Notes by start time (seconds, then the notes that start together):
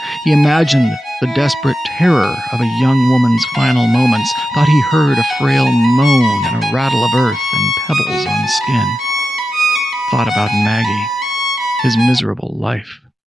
Already playing: A#5
0.27 G#5
0.44 F#5
0.64 E5
0.84 F#5
1.05 G#5
1.24 E4
1.46 B5
1.65 A#5
1.85 G#5
2.04 F#5
2.23 G#5
2.62 A#5
2.80 B5
3.37 C#6
3.55 F5
3.76 F#5
3.94 G#5
4.15 A#5
4.52 B5
4.91 A#5
5.10 G#5
5.30 F#5
5.47 G#5
5.67 A#5
5.84 B5
6.05 C#6
6.23 B5
6.43 A#5
6.62 G#5
6.80 A#5
7.17 B5
7.35 C#6
7.92 D#6
8.09 F#4
8.28 G#5
8.46 A5
8.63 B5
9.02 C#6
9.39 B5
9.54 D#6
9.75 C#6
9.93 B5
10.29 F#5
10.49 G#5
10.65 A5
10.84 B5
11.22 C#6
11.60 B5
11.79 A5
11.99 G#5
12.17 F#5